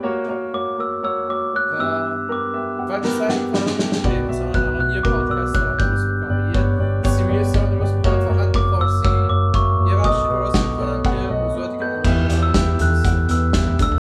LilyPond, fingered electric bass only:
\new Staff \with { instrumentName = "Fingered electric bass" } { \clef bass \time 4/4 \key b \minor \tempo 4 = 120 r1 | r1 | b,,8 b,,8 b,,8 b,,8 b,,8 b,,8 b,,8 g,,8~ | g,,8 g,,8 g,,8 g,,8 g,,8 g,,8 g,,8 g,,8 |
fis,,8 fis,,8 fis,,8 fis,,8 fis,,8 fis,,8 fis,,8 fis,,8 | b,,8 b,,8 b,,8 b,,8 b,,8 b,,8 r4 | \key e \dorian e,8 e,8 e,8 e,8 e,8 e,8 e,8 d,8 | }